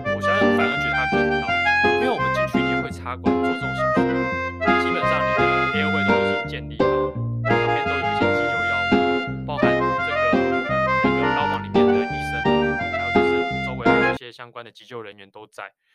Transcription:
<<
  \new Staff \with { instrumentName = "Accordion" } { \time 4/4 \key f \dorian \tempo 4 = 170 << { d''8 d''4 f''4 g''4 g''8 | f''8 aes''4 g''8 c''8 ees''8 f''8. r16 | r4. f''8 f''8 ees''8 c''8 <b' c''>8~ | <b' c''>8 r8 <e'' f''>8 f''8 ees''8 ees''8 f''4~ |
f''2 r2 | r4 <e'' f''>8 f''8 f''8 f''8 f''4~ | f''2 r4 <d'' ees''>8 c''8 | f''8 <d'' ees''>8 c''8 f''8 <d'' ees''>8 c''8 f''8 bes'8~ |
bes'8 r4 <ges'' g''>4. bes''8 g''8 | f''8 <e'' f''>2 r8 f''8 aes''8 | } \\ { r1 | r1 | r1 | r4 aes'8 aes'8 c''8 c''8 aes'4 |
r1 | r4 aes'8 aes'8 aes'8 aes'8 r4 | r1 | r2. r8 d'8~ |
d'8 r2. r8 | r1 | } >> }
  \new Staff \with { instrumentName = "Nylon-string guitar" } { \time 4/4 \key f \dorian r4 <bes d' g'>8 r4. <bes d' g'>8 r8 | r4 <c' f' aes'>8 r4. <c' f' aes'>8 r8 | r4 <c' f' aes'>8 r4. <c' f' bes'>8 r8 | r4 <c' f' aes'>8 r4. <c' f' aes'>8 r8 |
r4 <d' g' bes'>8 r4. <d' g' c''>8 r8 | r4 <d' f' bes'>8 r4. <d' f' bes'>8 r8 | r4 <c' f' aes'>8 r4. <c' f' aes'>8 r8 | r4 <c' f' g'>8 r4. <c' f' aes'>8 r8 |
r4 <bes d' g'>8 r4. <bes d' g'>8 r8 | r4 <c' f' aes'>8 r4. <c' f' bes'>8 r8 | }
  \new Staff \with { instrumentName = "Trombone" } { \time 4/4 \key f \dorian r1 | r1 | r1 | r1 |
r1 | r1 | r1 | r1 |
r1 | r2. aes8 c'8 | }
  \new Staff \with { instrumentName = "Fingered electric bass" } { \clef bass \time 4/4 \key f \dorian g,,2 d,4 d,4 | f,,2 c,4 c,4 | f,2 c,4 c,4 | f,2 c,4 c,4 |
g,2 d,4 d,4 | bes,,2 f,8 aes,,8 g,,8 f,,8 | f,,2 c,4 c,4 | f,,2 c,4 c,4 |
g,,2 d,4 d,4 | f,,2 c,4 c,4 | }
>>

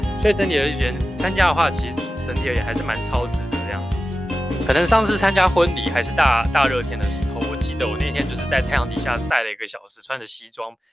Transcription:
<<
  \new Staff \with { instrumentName = "Clean electric guitar" } { \time 4/4 \key des \major \tempo 4 = 154 aes'4 ges'4 r4 bes'4 | aes'4 c''4 bes'8 aes'4 bes'8~ | bes'4 bes'8 aes'4 r8 c''4 | des''8 des''4 bes'4 aes'4 aes'8~ |
aes'4. r4. c''4 | des''4 r8 ees''2~ ees''8 | }
  \new Staff \with { instrumentName = "Clean electric guitar" } { \time 4/4 \key des \major <aes, ges c' ees'>8 bes16 c'16 des'16 ees'16 c'8 ges8 ees'8 c'8 f,8 | <f, ees'>8 aes8 ees'8 aes8 ees8 ees'8 aes8 ees8 | <bes, f'>8 d'8 f'8 c'16 d'16 ges8 ges'8 des'8 aes8 | des8 des'8 aes8 f'8 des'8 f'8 des'8 aes8 |
des8 des'8 aes8 f'8 des'8 f'8 des'8 ees8 | ees8 bes8 ges8 ees'16 f'16 bes8 f'8 bes8 ges8 | }
  \new Staff \with { instrumentName = "Twelve-string acoustic guitar" } { \time 4/4 \key des \major <aes, ees ges aes c' aes'>8 <ges aes c' aes'>8 <ges aes c' aes'>8 <ges aes c' aes'>8 <aes, ees ges aes c' aes'>8 <ges aes c' aes'>8 <ges aes c' aes'>8 <ees aes c' f'>8 | <f, c ees aes c' f'>8 <ees aes c' f'>8 <ees aes c' f'>8 <ees aes c' f'>8 <f, c ees aes c' f'>8 <ees aes c' f'>8 <ees aes c' f'>8 <ees aes c' f'>8 | <bes, f bes d' f'>8 <bes d' f'>8 <f bes d' f'>8 <bes d' f'>8 <ges aes des' ges'>8 <aes des' ges'>8 <ges aes des' ges'>8 <aes des' ges'>8 | <des f aes des' f'>8 <aes des' f'>8 <f aes des' f'>8 <aes des' f'>8 <des f aes des' f'>8 <aes des' f'>8 <f aes des' f'>8 <aes des' f'>8 |
<des f aes des' f'>8 <aes des' f'>8 <f aes des' f'>8 <aes des' f'>8 <des f aes des' f'>8 <aes des' f'>8 <f aes des' f'>8 <bes ees' f'>8 | <ees ges bes ees' f'>8 <bes ees' f'>8 <ges bes ees' f'>8 <bes ees' f'>8 <ees ges bes ees' f'>8 <bes ees' f'>8 <ges bes ees' f'>8 <bes ees' f'>8 | }
  \new Staff \with { instrumentName = "Fingered electric bass" } { \clef bass \time 4/4 \key des \major aes,,8 r16 aes,,16 ees,8 c,4. aes,,8 f,,8~ | f,,4~ f,,16 r16 f,,8 f,8 aes,,4 aes,,8 | bes,,4 f,8 ges,8 ges,,4 ges,,8 c,8 | des,8 des,8 aes,,8 c,8 des,8 des,8 f,8 c,8 |
des,8 des,8 aes,,8 des,4 des,4 ees,8~ | ees,8 ees,8 bes,,8 f,,8 aes,,8 bes,,8 bes,,8 des,8 | }
  \new DrumStaff \with { instrumentName = "Drums" } \drummode { \time 4/4 <hh bd>8 <hh bd>8 <hh sn>8 hh8 <hh bd>8 <hh bd>8 <hh sn>8 <hho bd>8 | hh8 <hh bd>8 <hh sn>8 hh8 <hh bd>8 <hh bd>8 <hh sn>8 hho8 | <hh bd>8 <hh bd>8 <hh sn>8 hh8 <hh bd>8 hh8 sn8 sn16 sn16 | <cymc bd>8 <hh bd>8 <hh sn>8 hh8 <hh bd>8 <hh bd>8 <hh sn>8 hho8 |
<hh bd>8 <hh bd>8 <hh sn>8 hh8 <hh bd>8 <hh bd>8 <hh sn>8 <hho bd>8 | hh8 <hh bd>8 <hh sn>8 hh8 <hh bd>8 <hh bd>8 <hh sn>8 hho8 | }
>>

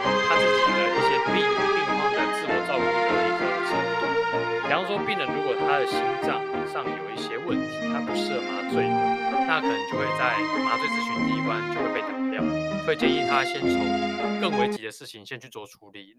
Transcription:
<<
  \new Staff \with { instrumentName = "Violin section" } { \time 4/4 \key aes \major \tempo 4 = 98 c'''4. bes''8 aes''4. ees''8 | f''2 bes''4. aes''8 | g''2.~ g''8 r8 | r4 c''4 r4 des''4 |
r4 ees''4 r4 ees''4 | r4 ees''4 r4 d''4 | }
  \new Staff \with { instrumentName = "Viola section" } { \time 4/4 \key aes \major c''4. bes'8 aes'4. ees'8 | f'2 bes'4. aes'8 | g'2.~ g'8 r8 | r4 <ees' aes'>4 r4 <des' g'>4 |
r4 <c' aes'>4 r4 <c' aes'>4 | r4 <bes g'>4 r4 <aes aes'>4 | }
  \new Staff \with { instrumentName = "Marimba" } { \time 4/4 \key aes \major r1 | r1 | r1 | ees'4 f'4 g'4. bes'8 |
c''2.~ c''8 r8 | ees'4 f'4 f'4. aes'8 | }
  \new Staff \with { instrumentName = "Cello section" } { \time 4/4 \key aes \major aes'4 f'8 g'8 aes'8 g'8 aes'4 | a'8 bes'8 a'8 g'8 f'8 des'8 f'4 | g'4 g'8 f'8 ees'8 f'8 g'8 aes'8 | c'8 bes8 aes8 c'8 bes4 c'8 des'8 |
ees'4 c'8 bes8 c'8 f'8 ees'8 c'8 | bes8 g8 c'8 bes8 aes2 | }
  \new Staff \with { instrumentName = "Violin section" } { \time 4/4 \key aes \major <aes ees'>8 <aes ees'>8 <aes ees'>8 <aes ees'>8 <aes ees'>8 <aes ees'>8 <aes ees'>8 <aes ees'>8 | <a ees'>8 <a ees'>8 <a ees'>8 <a ees'>8 <aes des'>8 <aes des'>8 <aes des'>8 <aes des'>8 | <bes ees'>8 <bes ees'>8 <bes ees'>8 <bes ees'>8 <bes ees'>8 <bes ees'>8 <bes ees'>8 <bes ees'>8 | ees''4 f''4 g''4. bes''8 |
c'''2.~ c'''8 r8 | ees''4 f''4 f''4. aes''8 | }
  \new Staff \with { instrumentName = "Double bass section" } { \clef bass \time 4/4 \key aes \major c,8 c,8 c,8 c,8 c,8 c,8 c,8 c,8 | f,8 f,8 f,8 f,8 bes,,8 bes,,8 bes,,8 bes,,8 | ees,8 ees,8 ees,8 ees,8 ees,8 ees,8 ees,8 ees,8 | aes,,4 r4 bes,,4 r4 |
aes,,4 r4 ees,4 r4 | ees,4 r4 f,4 r4 | }
>>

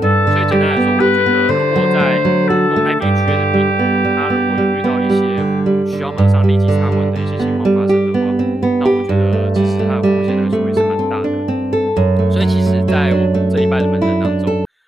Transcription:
<<
  \new Staff \with { instrumentName = "Oboe" } { \time 6/8 \key g \major \tempo 4. = 42 a'8 g'8 b'8 c''4 a'8 | g'2~ g'8 r8 | r2. | r2. |
r2. | }
  \new Staff \with { instrumentName = "Nylon-string guitar" } { \time 6/8 \key g \major g,16 d16 g16 b16 g'16 b16 d16 fis16 a16 fis16 fis'16 a16 | g,16 d16 g16 b16 g16 b16 g16 b16 g16 d16 g16 d16 | g,16 g16 d16 g16 d16 b16 g16 g'16 b16 c'16 b16 g'16 | g,16 a16 g16 a16 g16 c'16 a16 a'16 c'16 d'16 c'16 a'16 |
fis,16 a16 fis16 a16 fis16 d'16 a16 a'16 d'16 e'16 d'16 a'16 | }
>>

